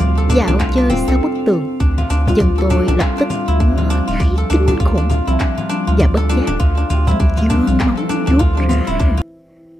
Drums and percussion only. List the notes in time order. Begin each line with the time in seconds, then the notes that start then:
0.00 low conga, shaker
0.18 shaker
0.29 cajon bass, shaker
0.48 cajon slap, low conga, shaker
0.60 kick, clap, shaker
0.78 shaker
0.90 cajon slap, low conga, shaker
1.08 shaker
1.80 kick, shaker
1.98 low conga, shaker
2.10 shaker
2.27 cajon bass, shaker
2.40 kick, low conga, shaker
2.58 shaker
2.70 cajon bass, cajon slap, shaker
2.88 low conga, shaker
3.00 kick, clap, shaker
3.18 shaker
3.30 cajon slap, low conga, shaker
3.48 shaker
3.60 kick, shaker
3.78 low conga, shaker
3.90 shaker
4.08 shaker
4.20 kick, low conga, shaker
4.38 shaker
4.50 shaker
4.68 cajon bass, low conga, shaker
4.80 kick, shaker
4.98 shaker
5.10 cajon bass, low conga, shaker
5.28 cajon slap, shaker
5.40 kick, clap, shaker
5.58 low conga, shaker
5.70 shaker
5.88 shaker
6.00 kick, low conga, shaker
6.17 cajon slap, shaker
6.30 shaker
6.48 low conga, shaker
6.60 kick, shaker
6.78 shaker
6.90 low conga, shaker
7.07 cajon bass, shaker
7.20 kick, shaker
7.38 low conga, shaker
7.50 cajon bass, cajon slap, shaker
7.68 shaker
7.80 kick, clap, low conga, shaker
7.98 shaker
8.10 cajon slap, shaker
8.28 low conga, shaker
8.40 kick, shaker
8.58 shaker
8.70 low conga, shaker
8.88 shaker
9.00 kick, shaker
9.18 low conga, shaker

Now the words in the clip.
dạo chơi sau bức tường, chân tôi lập tức ngứa ngáy kinh khủng và bất giác tôi dương móng vuốt ra.